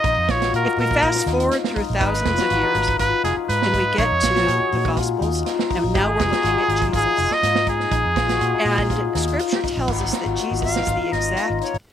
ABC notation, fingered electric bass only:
X:1
M:4/4
L:1/16
Q:1/4=122
K:G#dor
V:1 name="Fingered electric bass" clef=bass
A,,, E,, A,,,2 A,, z A,,4 D,,2 z3 A,,, | G,,,2 E,,, z G,,, z G,,,2 G,,, z E,,, z G,,4 | A,,, E,, A,,,2 A,, z A,,4 D,,2 z3 A,,, | G,,,2 E,,, z G,,, z G,,,2 G,,, z E,,, z G,,4 |
A,,, E,, A,,,2 A,, z A,,4 D,,2 z3 A,,, | G,,,2 z G,,, z G,,,3 G,,, z G,,,2 z G,,, z G,,, |]